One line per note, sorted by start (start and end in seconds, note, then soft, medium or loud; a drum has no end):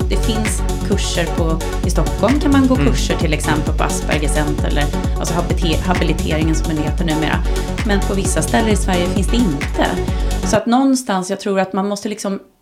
0.00 0.05 F#4 medium
0.00 kick loud
0.00 closed hi-hat medium
0.12 0.20 F#1 medium
0.12 0.19 F#3 medium
0.12 0.21 C#4 medium
0.12 0.21 F#4 medium
0.12 0.21 A4 medium
0.12 closed hi-hat medium
0.23 0.31 F#1 loud
0.23 0.37 C#4 medium
0.23 0.37 F#4 medium
0.23 0.37 A4 medium
0.23 open hi-hat loud
0.23 ride medium
0.35 0.43 F#1 loud
0.35 0.40 F#4 medium
0.35 closed hi-hat medium
0.46 0.53 F#3 medium
0.46 kick loud
0.46 clap loud
0.46 closed hi-hat medium
0.52 closed hi-hat medium
0.58 0.65 F#1 medium
0.58 0.79 C#4 medium
0.58 0.79 F#4 medium
0.58 0.79 A4 medium
0.58 closed hi-hat medium
0.69 0.77 F#1 loud
0.69 0.74 F#4 medium
0.69 open hi-hat loud
0.69 ride medium
0.81 0.88 F#1 medium
0.81 0.88 F#3 medium
0.81 closed hi-hat medium
0.92 1.13 C#4 medium
0.92 1.13 F#4 medium
0.92 1.13 A4 medium
0.92 kick loud
0.92 closed hi-hat medium
1.04 1.11 F#1 medium
1.04 1.08 F#4 medium
1.04 open hi-hat medium
1.15 1.23 F#1 loud
1.15 1.22 F#3 medium
1.15 open hi-hat loud
1.15 ride medium
1.27 1.34 F#1 medium
1.27 1.39 C#4 medium
1.27 1.39 F#4 medium
1.27 1.39 A4 loud
1.27 closed hi-hat medium
1.38 1.42 F#4 medium
1.38 kick loud
1.38 closed hi-hat medium
1.50 1.57 F#1 medium
1.50 1.56 F#3 medium
1.50 closed hi-hat medium
1.61 1.69 F#1 loud
1.61 1.74 C#4 loud
1.61 1.74 F#4 medium
1.61 1.74 A4 loud
1.61 open hi-hat loud
1.61 ride medium
1.73 1.80 F#1 medium
1.73 1.77 F#4 medium
1.73 closed hi-hat medium
1.83 1.91 F#3 medium
1.83 kick loud
1.83 closed hi-hat medium
1.95 2.03 F#1 medium
1.95 2.04 C#4 medium
1.95 2.04 F#4 medium
1.95 2.04 A4 medium
1.95 closed hi-hat medium
2.06 2.15 F#1 loud
2.06 2.20 C#4 medium
2.06 2.20 F#4 medium
2.06 2.11 F#4 medium
2.06 2.20 A4 medium
2.06 kick medium
2.06 open hi-hat loud
2.06 ride medium
2.18 2.26 F#1 medium
2.18 2.25 F#3 medium
2.18 closed hi-hat medium
2.29 kick loud
2.29 clap loud
2.29 closed hi-hat medium
2.35 closed hi-hat medium
2.41 2.49 A1 medium
2.41 2.62 C#4 medium
2.41 2.46 F#4 medium
2.41 2.62 F#4 medium
2.41 2.62 A4 medium
2.41 closed hi-hat medium
2.52 2.60 F#2 loud
2.52 2.59 F#3 medium
2.52 open hi-hat loud
2.52 ride medium
2.64 2.72 A1 medium
2.64 closed hi-hat medium
2.75 2.96 C#4 medium
2.75 2.80 F#4 medium
2.75 2.96 F#4 medium
2.75 2.96 A4 medium
2.75 kick loud
2.75 closed hi-hat medium
2.87 2.94 F#1 medium
2.87 2.94 F#3 medium
2.87 closed hi-hat medium
2.98 3.06 G1 loud
2.98 open hi-hat loud
2.98 ride medium
3.10 3.17 F#1 medium
3.10 3.22 C#4 medium
3.10 3.22 F#4 medium
3.10 3.14 F#4 medium
3.10 3.22 A4 loud
3.10 closed hi-hat medium
3.21 3.28 F#3 medium
3.21 kick loud
3.21 closed hi-hat medium
3.33 3.40 F#1 medium
3.33 closed hi-hat medium
3.44 3.52 F#1 loud
3.44 3.57 C#4 loud
3.44 3.49 F#4 medium
3.44 3.57 F#4 medium
3.44 3.57 A4 loud
3.44 open hi-hat loud
3.44 ride medium
3.56 3.63 F#1 medium
3.56 3.62 F#3 medium
3.56 closed hi-hat medium
3.67 kick loud
3.67 closed hi-hat medium
3.79 3.86 F#1 medium
3.79 3.87 C#4 medium
3.79 3.87 F#4 medium
3.79 3.83 F#4 medium
3.79 3.87 A4 medium
3.79 closed hi-hat medium
3.90 3.98 F#1 loud
3.90 3.97 F#3 medium
3.90 4.03 C#4 medium
3.90 4.03 F#4 medium
3.90 4.03 A4 medium
3.90 open hi-hat loud
3.90 ride medium
4.02 4.09 F#1 medium
4.02 closed hi-hat medium
4.12 4.17 F#4 medium
4.12 kick loud
4.12 clap loud
4.12 closed hi-hat medium
4.18 closed hi-hat medium
4.24 4.32 F#1 medium
4.24 4.31 F#3 medium
4.24 4.45 C#4 medium
4.24 4.45 F#4 medium
4.24 4.45 A4 medium
4.24 closed hi-hat medium
4.35 4.44 F#1 loud
4.35 open hi-hat loud
4.35 ride medium
4.47 4.55 F#1 medium
4.47 4.52 F#4 medium
4.47 closed hi-hat medium
4.58 4.65 F#3 medium
4.58 4.79 C#4 medium
4.58 4.79 F#4 medium
4.58 4.79 A4 medium
4.58 kick loud
4.58 closed hi-hat medium
4.70 4.78 F#1 medium
4.70 open hi-hat medium
4.81 4.89 F#1 loud
4.81 4.86 F#4 medium
4.81 open hi-hat loud
4.81 ride medium
4.93 5.01 F#1 medium
4.93 5.00 F#3 medium
4.93 5.06 C#4 medium
4.93 5.06 F#4 medium
4.93 5.06 A4 loud
4.93 closed hi-hat medium
5.04 kick loud
5.04 closed hi-hat medium
5.16 5.23 F#1 medium
5.16 5.20 F#4 medium
5.16 closed hi-hat medium
5.27 5.35 F#1 loud
5.27 5.34 F#3 medium
5.27 5.40 C#4 loud
5.27 5.40 F#4 medium
5.27 5.40 A4 loud
5.27 open hi-hat loud
5.27 ride medium
5.39 5.46 F#1 medium
5.39 closed hi-hat medium
5.50 5.55 F#4 medium
5.50 kick loud
5.50 closed hi-hat medium
5.62 5.69 F#1 medium
5.62 5.68 F#3 medium
5.62 5.71 C#4 medium
5.62 5.71 F#4 medium
5.62 5.71 A4 medium
5.62 closed hi-hat medium
5.73 5.81 F#1 loud
5.73 kick medium
5.73 open hi-hat loud
5.73 ride medium
5.85 5.92 F#1 loud
5.85 5.89 F#3 loud
5.85 closed hi-hat medium
5.96 6.09 C#4 medium
5.96 6.00 F#4 loud
5.96 6.09 F#4 medium
5.96 6.09 A4 loud
5.96 kick loud
5.96 clap loud
5.96 closed hi-hat soft
6.02 closed hi-hat medium
6.08 6.15 E1 medium
6.08 6.14 F#3 medium
6.08 closed hi-hat medium
6.19 6.27 C#2 loud
6.19 6.21 F#3 loud
6.19 open hi-hat loud
6.19 ride medium
6.31 6.38 C#2 medium
6.31 6.35 F#4 medium
6.31 closed hi-hat medium
6.41 6.62 C#4 medium
6.41 6.62 F#4 medium
6.41 6.62 A4 medium
6.41 kick loud
6.41 closed hi-hat medium
6.53 6.61 F#1 medium
6.53 6.58 F#4 medium
6.53 closed hi-hat soft
6.64 6.73 G1 loud
6.64 6.72 F#3 medium
6.64 open hi-hat loud
6.64 ride medium
6.76 6.84 F#1 medium
6.76 6.89 C#4 medium
6.76 6.89 F#4 medium
6.76 6.89 A4 loud
6.76 closed hi-hat medium
6.87 6.92 F#4 medium
6.87 kick loud
6.87 closed hi-hat medium
6.99 7.07 F#1 medium
6.99 7.06 F#3 medium
6.99 closed hi-hat medium
7.10 7.18 F#1 loud
7.10 7.24 C#4 loud
7.10 7.24 F#4 medium
7.10 7.24 A4 loud
7.10 open hi-hat loud
7.10 ride medium
7.22 7.30 F#1 medium
7.22 7.27 F#4 medium
7.22 closed hi-hat medium
7.33 7.40 F#3 medium
7.33 kick loud
7.33 closed hi-hat medium
7.45 7.53 F#1 medium
7.45 7.54 C#4 medium
7.45 7.54 F#4 medium
7.45 7.54 A4 medium
7.45 closed hi-hat medium
7.56 7.64 F#1 loud
7.56 7.69 C#4 medium
7.56 7.61 F#4 medium
7.56 7.69 F#4 medium
7.56 7.69 A4 medium
7.56 open hi-hat loud
7.56 ride medium
7.68 7.75 F#1 medium
7.68 7.75 F#3 medium
7.68 closed hi-hat medium
7.79 kick loud
7.79 clap loud
7.79 closed hi-hat soft
7.85 closed hi-hat medium
7.91 7.98 F#1 medium
7.91 8.12 C#4 medium
7.91 8.12 F#4 medium
7.91 7.95 F#4 medium
7.91 8.12 A4 medium
7.91 closed hi-hat medium
8.02 8.10 F#1 loud
8.02 8.09 F#3 medium
8.02 open hi-hat loud
8.02 ride medium
8.14 8.21 F#1 medium
8.14 closed hi-hat medium
8.25 8.46 C#4 medium
8.25 8.46 F#4 medium
8.25 8.30 F#4 medium
8.25 8.46 A4 medium
8.25 kick loud
8.25 closed hi-hat medium
8.37 8.44 F#1 medium
8.37 8.43 F#3 medium
8.37 open hi-hat medium
8.48 8.56 F#1 loud
8.48 open hi-hat loud
8.48 ride medium
8.60 8.67 F#1 medium
8.60 8.72 C#4 medium
8.60 8.72 F#4 medium
8.60 8.64 F#4 medium
8.60 8.72 A4 loud
8.60 closed hi-hat medium
8.71 8.78 F#3 medium
8.71 kick loud
8.71 closed hi-hat medium
8.83 8.90 F#1 medium
8.83 closed hi-hat medium
8.93 9.02 F#1 loud
8.93 9.07 C#4 loud
8.93 8.98 F#4 medium
8.93 9.07 F#4 medium
8.93 9.07 A4 loud
8.93 open hi-hat loud
8.93 ride medium
9.05 9.13 F#1 medium
9.05 9.12 F#3 medium
9.05 closed hi-hat medium
9.16 kick loud
9.16 closed hi-hat medium
9.28 9.36 F#1 medium
9.28 9.37 C#4 medium
9.28 9.33 F#4 medium
9.28 9.37 F#4 medium
9.28 9.37 A4 medium
9.28 closed hi-hat medium
9.39 9.47 F#1 loud
9.39 9.46 F#3 medium
9.39 9.53 C#4 medium
9.39 9.53 F#4 medium
9.39 9.53 A4 medium
9.39 kick medium
9.39 open hi-hat loud
9.39 ride medium
9.51 9.59 F#1 loud
9.51 closed hi-hat soft
9.62 9.67 F#4 medium
9.62 kick loud
9.62 clap loud
9.62 closed hi-hat soft
9.68 closed hi-hat medium
9.74 9.82 A1 medium
9.74 9.81 F#3 medium
9.74 9.95 C#4 medium
9.74 9.95 F#4 medium
9.74 9.95 A4 medium
9.74 closed hi-hat medium
9.85 9.93 F#2 loud
9.85 open hi-hat loud
9.85 ride medium
9.97 10.04 A1 medium
9.97 10.01 F#4 medium
9.97 closed hi-hat medium
10.08 10.15 F#3 medium
10.08 10.29 C#4 medium
10.08 10.29 F#4 medium
10.08 10.29 A4 medium
10.08 kick loud
10.08 closed hi-hat medium
10.20 10.27 F#1 medium
10.20 closed hi-hat medium
10.31 10.39 G1 loud
10.31 10.36 F#4 medium
10.31 open hi-hat loud
10.31 ride medium
10.43 10.50 F#1 medium
10.43 10.49 F#3 medium
10.43 10.55 C#4 medium
10.43 10.55 F#4 medium
10.43 10.55 A4 loud
10.43 closed hi-hat medium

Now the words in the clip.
Det finns kurser på, i Stockholm kan man gå kurser till exempel på Asperger Center eller alltså habiliteringen som det heter numera. Men på vissa ställen i Sverige finns det inte. Så att någonstans, jag tror att man måste liksom